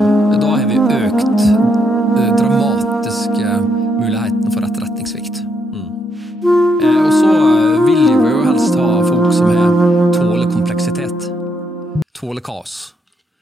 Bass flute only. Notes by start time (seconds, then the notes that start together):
Already playing: G#3
0.55 C4
0.72 C4
0.86 A#3
1.01 G#3
1.11 A#3
1.22 C4
1.33 G#3
1.46 A#3
6.43 F4
6.81 D#4
7.77 F4
7.93 D#4
8.07 C4
8.20 A#3
8.31 C4
8.42 C4
8.52 A#3
8.67 F3